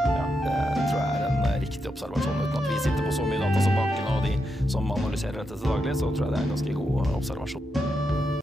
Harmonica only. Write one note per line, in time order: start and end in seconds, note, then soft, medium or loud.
0.08 0.45 A5 medium
0.44 0.76 G5 loud
0.78 1.45 F5 loud
2.19 2.70 D5 loud
2.70 2.90 C5 loud
2.88 3.21 A4 medium
3.22 3.42 A4 medium
3.41 3.94 G4 medium
3.92 4.25 D4 loud
7.76 8.41 D5 loud